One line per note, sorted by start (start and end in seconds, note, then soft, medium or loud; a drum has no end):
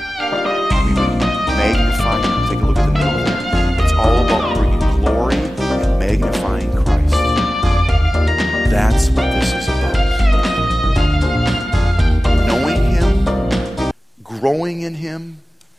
0.00 0.22 G5 medium
0.19 0.56 A#3 medium
0.19 0.56 D4 medium
0.19 0.56 G4 loud
0.19 0.22 F5 medium
0.19 0.41 F5 medium
0.32 0.39 G3 loud
0.32 0.39 D#4 medium
0.32 0.40 F4 medium
0.32 0.40 D5 loud
0.45 0.60 G3 loud
0.45 0.60 D#4 medium
0.45 0.60 F4 medium
0.45 0.60 D5 loud
0.45 0.72 D#5 medium
0.70 1.11 C2 loud
0.70 0.78 G3 medium
0.70 0.78 D#4 medium
0.70 0.78 G4 medium
0.70 0.78 C5 medium
0.70 kick loud
0.70 closed hi-hat medium
0.70 crash loud
0.96 1.33 A#3 medium
0.96 1.33 D4 medium
0.96 1.33 D#4 medium
0.96 1.33 F4 medium
0.96 1.33 C5 medium
0.96 1.04 D5 medium
0.96 closed hi-hat medium
1.09 1.29 A#1 medium
1.21 1.46 D#5 loud
1.21 snare loud
1.21 clap medium
1.21 closed hi-hat loud
1.35 closed hi-hat soft
1.47 1.67 C2 loud
1.47 1.64 G3 loud
1.47 1.64 D#4 loud
1.47 1.64 G4 loud
1.47 1.75 G5 medium
1.47 open hi-hat medium
1.60 1.90 A#3 medium
1.60 1.90 D4 medium
1.60 1.90 D#4 medium
1.60 1.90 F4 medium
1.60 1.90 C5 medium
1.73 1.98 F5 medium
1.73 kick loud
1.73 closed hi-hat medium
1.99 2.19 G1 medium
1.99 2.47 D5 medium
1.99 kick loud
1.99 closed hi-hat medium
2.11 2.63 A#3 medium
2.11 2.63 D4 medium
2.11 2.63 D#4 medium
2.11 2.63 F4 medium
2.11 2.63 C5 medium
2.11 closed hi-hat medium
2.24 snare loud
2.24 clap medium
2.24 closed hi-hat loud
2.37 2.47 A#1 loud
2.50 2.60 A#1 medium
2.50 closed hi-hat medium
2.63 2.73 C2 loud
2.63 kick loud
2.75 3.06 D2 loud
2.75 2.84 D4 medium
2.75 2.84 F4 loud
2.75 2.84 G#4 medium
2.75 kick loud
2.75 closed hi-hat loud
2.96 3.02 E5 medium
3.01 3.60 A#3 medium
3.01 3.07 C#4 medium
3.01 3.60 F4 medium
3.01 3.60 G#4 medium
3.01 3.60 C5 loud
3.01 3.79 F5 loud
3.01 closed hi-hat medium
3.07 3.63 D4 medium
3.14 3.34 A#1 medium
3.27 snare loud
3.27 clap medium
3.27 closed hi-hat loud
3.40 closed hi-hat soft
3.52 3.73 F2 medium
3.52 3.69 D4 medium
3.52 3.69 F4 loud
3.52 3.69 G#4 loud
3.52 kick medium
3.52 open hi-hat medium
3.78 3.98 D#2 loud
3.78 4.52 D#5 medium
3.78 kick loud
3.78 closed hi-hat medium
4.04 4.24 D#2 medium
4.04 4.11 A#3 medium
4.04 4.11 D#4 medium
4.04 4.11 F4 medium
4.04 4.11 G4 medium
4.04 4.11 D5 loud
4.04 kick loud
4.04 closed hi-hat medium
4.16 4.31 A#3 medium
4.16 4.31 D#4 medium
4.16 4.31 F4 medium
4.16 4.32 G4 medium
4.16 4.32 D5 medium
4.16 closed hi-hat medium
4.30 snare loud
4.30 clap medium
4.30 closed hi-hat medium
4.42 4.79 A#3 medium
4.42 4.79 D#4 medium
4.42 4.79 F4 medium
4.42 4.79 G4 medium
4.42 4.79 D5 loud
4.55 4.82 A#1 medium
4.55 kick loud
4.55 closed hi-hat medium
4.68 kick medium
4.81 5.21 C2 loud
4.81 4.89 G3 medium
4.81 4.89 D#4 loud
4.81 4.89 G4 loud
4.81 kick loud
4.81 closed hi-hat loud
5.06 5.43 C4 loud
5.06 5.43 D#4 loud
5.06 5.43 F4 medium
5.06 5.43 A#4 loud
5.06 5.43 D5 loud
5.06 closed hi-hat medium
5.19 5.39 A#1 medium
5.32 snare loud
5.32 clap medium
5.32 closed hi-hat loud
5.45 closed hi-hat medium
5.57 5.78 C2 loud
5.57 5.74 G3 loud
5.57 5.74 D#4 medium
5.57 5.75 G4 loud
5.57 open hi-hat medium
5.70 6.00 C4 medium
5.70 6.00 D#4 medium
5.70 6.00 F4 medium
5.70 6.00 A#4 medium
5.70 6.00 D5 loud
5.83 kick loud
5.83 closed hi-hat medium
6.09 6.29 G1 medium
6.09 kick loud
6.09 closed hi-hat medium
6.22 6.73 C4 medium
6.22 6.73 D#4 medium
6.22 6.73 F4 medium
6.22 6.74 A#4 medium
6.22 6.74 D5 medium
6.22 closed hi-hat medium
6.35 snare loud
6.35 clap loud
6.35 closed hi-hat loud
6.47 6.57 A#1 loud
6.60 6.70 A#1 medium
6.60 closed hi-hat medium
6.73 6.83 C2 medium
6.73 kick medium
6.86 7.16 D2 loud
6.86 6.94 D4 medium
6.86 6.94 F4 medium
6.86 6.94 G#4 loud
6.86 kick loud
6.86 closed hi-hat loud
7.11 7.70 A#3 medium
7.11 7.71 D4 medium
7.11 7.71 F4 medium
7.11 7.71 G#4 medium
7.11 7.71 C5 medium
7.11 7.89 D5 medium
7.11 closed hi-hat medium
7.24 7.44 A#1 medium
7.37 snare loud
7.37 clap medium
7.37 closed hi-hat loud
7.63 7.83 F2 medium
7.63 7.79 D4 loud
7.63 7.79 F4 loud
7.63 7.79 G#4 loud
7.63 kick loud
7.63 open hi-hat medium
7.88 8.08 D#2 loud
7.88 8.29 F5 medium
7.88 kick loud
7.88 closed hi-hat medium
8.14 8.34 D#2 medium
8.14 8.21 A#3 medium
8.14 8.22 D#4 medium
8.14 8.22 F4 medium
8.14 8.22 G4 medium
8.14 8.22 D5 loud
8.14 closed hi-hat medium
8.27 8.42 A#3 medium
8.27 8.42 D#4 medium
8.27 8.42 F4 medium
8.27 8.42 G4 medium
8.27 8.42 A#4 medium
8.27 8.63 A#5 loud
8.27 closed hi-hat medium
8.40 snare loud
8.40 clap loud
8.40 closed hi-hat loud
8.53 8.89 A#3 medium
8.53 8.90 D#4 medium
8.53 8.90 F4 medium
8.53 8.90 G4 medium
8.53 8.90 D5 medium
8.65 8.93 A#1 medium
8.65 kick loud
8.65 open hi-hat medium
8.78 kick medium
8.90 9.31 C2 loud
8.90 8.99 G3 loud
8.90 8.99 D#4 medium
8.90 8.99 G4 loud
8.90 kick loud
8.90 closed hi-hat loud
8.90 tambourine medium
9.04 tambourine soft
9.16 9.53 C4 medium
9.16 9.53 D#4 medium
9.16 9.54 F4 medium
9.16 9.54 A#4 medium
9.16 9.54 D5 medium
9.16 9.91 G5 loud
9.16 closed hi-hat medium
9.16 tambourine medium
9.29 9.49 A#1 medium
9.42 snare loud
9.42 clap loud
9.42 closed hi-hat loud
9.42 tambourine loud
9.55 closed hi-hat soft
9.67 9.88 C2 loud
9.67 9.84 G3 loud
9.67 9.84 D#4 medium
9.67 9.84 G4 loud
9.67 open hi-hat medium
9.67 tambourine soft
9.81 10.10 C4 medium
9.81 10.10 D#4 medium
9.81 10.10 F4 medium
9.81 10.11 A#4 medium
9.81 10.11 F5 medium
9.93 10.20 F5 medium
9.93 kick loud
9.93 closed hi-hat medium
9.93 tambourine soft
10.06 tambourine soft
10.19 10.39 G1 medium
10.19 10.44 D#5 medium
10.19 kick loud
10.19 closed hi-hat medium
10.19 tambourine soft
10.32 10.83 C4 medium
10.32 10.38 D4 soft
10.32 10.84 F4 medium
10.32 10.84 A#4 medium
10.32 10.84 D#5 medium
10.32 closed hi-hat medium
10.38 10.87 D#4 medium
10.45 10.97 D#5 medium
10.45 snare loud
10.45 clap loud
10.45 closed hi-hat loud
10.45 tambourine medium
10.57 10.68 A#1 loud
10.70 10.80 A#1 medium
10.70 closed hi-hat medium
10.70 tambourine soft
10.83 10.93 C2 loud
10.83 kick medium
10.83 tambourine soft
10.95 11.26 D2 loud
10.95 11.04 D4 medium
10.95 11.04 F4 loud
10.95 11.04 G#4 medium
10.95 12.03 F5 loud
10.95 kick loud
10.95 closed hi-hat loud
10.95 tambourine medium
11.09 tambourine soft
11.21 11.81 A#3 medium
11.21 11.81 D4 medium
11.21 11.81 F4 medium
11.21 11.81 G#4 medium
11.21 11.81 C5 medium
11.21 closed hi-hat medium
11.21 tambourine medium
11.35 11.54 A#1 loud
11.47 snare loud
11.47 clap medium
11.47 closed hi-hat medium
11.47 tambourine medium
11.61 closed hi-hat soft
11.72 11.93 F2 medium
11.72 11.89 D4 loud
11.72 11.89 F4 loud
11.72 11.90 G#4 loud
11.72 kick medium
11.72 open hi-hat medium
11.72 tambourine medium
11.87 tambourine soft
11.99 12.19 D#2 loud
11.99 12.07 G5 loud
11.99 kick loud
11.99 closed hi-hat medium
11.99 tambourine medium
12.11 tambourine soft
12.24 12.45 D#2 loud
12.24 12.32 A#3 loud
12.24 12.32 D#4 medium
12.24 12.32 F4 medium
12.24 12.32 G4 medium
12.24 12.32 D5 medium
12.24 12.73 F5 medium
12.24 kick loud
12.24 closed hi-hat medium
12.24 tambourine soft
12.37 12.52 A#3 medium
12.37 12.52 D#4 medium
12.37 12.52 F4 medium
12.37 12.52 G4 medium
12.37 12.52 D5 medium
12.37 closed hi-hat medium
12.50 snare loud
12.50 clap loud
12.50 closed hi-hat loud
12.50 tambourine loud
12.62 12.99 A#3 medium
12.62 13.00 D#4 medium
12.62 13.00 F4 medium
12.62 13.00 G4 medium
12.62 13.00 D5 medium
12.75 12.96 A#1 medium
12.75 kick loud
12.75 closed hi-hat medium
12.75 tambourine medium
12.89 kick loud
13.00 13.41 C2 loud
13.00 13.09 G3 medium
13.00 13.10 D#4 medium
13.00 13.09 G4 loud
13.00 kick loud
13.00 closed hi-hat loud
13.00 tambourine medium
13.15 tambourine soft
13.26 13.64 C4 loud
13.26 13.64 D#4 loud
13.26 13.64 F4 medium
13.26 13.64 A#4 loud
13.26 13.64 D5 loud
13.26 closed hi-hat medium
13.26 tambourine medium
13.39 13.59 A#1 medium
13.52 snare loud
13.52 clap medium
13.52 closed hi-hat loud
13.52 tambourine medium
13.66 closed hi-hat medium
13.77 13.91 C2 loud
13.77 13.91 G3 loud
13.77 13.91 D#4 loud
13.77 13.91 G4 loud
13.77 open hi-hat medium
13.77 tambourine medium